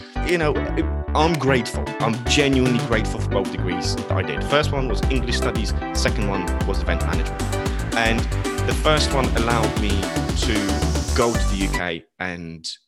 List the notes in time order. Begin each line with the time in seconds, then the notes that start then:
0.16 G1 B3 D4 G4
0.29 finger snap
0.42 G1
0.55 D2 D4 E4 F#4
0.68 A1
0.82 D2
1.08 D2
1.21 D4 E4 F#4
1.34 finger snap
1.47 E2 D4 E4 F#4
1.60 B5
1.74 D2
1.86 D3 D4 E4 A4 A5, snare
2.00 D3, snare
2.13 F#5, snare
2.26 D2 D4 E4 F#4, snare
2.39 D2 E5, snare
2.52 D2, snare
2.65 D3 D4 E4 F#4 D5, snare
2.79 snare
2.92 G1 D3 B3 D4 G4, snare, riser
3.18 G1 G4
3.31 B3 D4 F#4 D5
3.45 B5, snare
3.58 A1 G6
3.71 B3 D4 G4
3.84 G1 B3
3.97 G2 G4, snare
4.10 G2 D5
4.23 B3 D4 G4
4.37 G1 G6
4.50 D3, snare
4.63 G1 B3
4.76 F#1
4.89 G1 D4 G4 D5
5.03 C2 E3 C4 E4 G4, kick, snare
5.16 closed hi-hat
5.29 C2 G4
5.42 C4 E4 G4 E5, closed hi-hat
5.55 C6, kick, snare
5.69 D2 G6, closed hi-hat
5.81 C4 E4 G4
5.95 C2 C4, closed hi-hat
6.08 C3 G4, kick, snare
6.21 C3 E5, closed hi-hat
6.34 C4 E4 A4 A5
6.47 C2 G6, closed hi-hat
6.61 E3 G5, kick, snare
6.74 C2 C4, closed hi-hat
6.87 C2 E5
6.99 D2 E4 F#4 E5, closed hi-hat
7.13 G1 D3 B3 D4 G4, kick, snare, shaker
7.26 closed hi-hat, shaker
7.39 G1 G4, snare, open hi-hat, shaker
7.53 B3 D4 G4 D5, closed hi-hat, shaker
7.66 B5, kick, snare, shaker
7.79 A1 G6, closed hi-hat, shaker
7.92 B3 D4 G4, snare, open hi-hat, shaker
8.05 G1 B3, closed hi-hat, shaker
8.18 G2 G4, kick, snare, shaker
8.31 G2 D5, closed hi-hat, shaker
8.45 B3 D4 G4, snare, open hi-hat, shaker
8.58 G1 G6, closed hi-hat, shaker
8.71 D3, kick, snare, shaker
8.84 G1 B3, closed hi-hat, shaker
8.97 D2 E3 D4 E4 F#4, snare, open hi-hat, shaker
9.11 A1 E5, closed hi-hat, shaker
9.24 D2 E3, kick, snare, shaker
9.37 snare, closed hi-hat, shaker
9.50 D2 F#4, snare, open hi-hat, shaker
9.63 D4 E4 F#4 E5, snare, closed hi-hat, shaker
9.77 D6, kick, snare, shaker
9.90 E2 F#6, snare, closed hi-hat, shaker
10.02 D4 E4 F#4, snare, open hi-hat, shaker
10.16 D2 D4, snare, closed hi-hat, shaker
10.29 E2 F#4, kick, snare, shaker
10.42 D2 E5, snare, closed hi-hat, shaker
10.55 D4 E4 F#4, snare, open hi-hat, shaker
10.69 D2 F#6, snare, closed hi-hat, shaker
10.82 D2 E3, snare, shaker
10.95 D4, snare, closed hi-hat, shaker
11.08 D2, open hi-hat, shaker
11.21 E4 F#4 E5, closed hi-hat, shaker
11.34 G1 G3 B3 D4 G4 D5, kick, crash, shaker
11.48 closed hi-hat, shaker
11.61 G1, open hi-hat, shaker
11.74 G3 B3 D4 G4 B5, closed hi-hat, shaker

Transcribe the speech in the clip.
You know, I'm grateful. I'm genuinely grateful for both degrees that I did. First one was English studies, second one was event management. And the first one allowed me to go to the UK and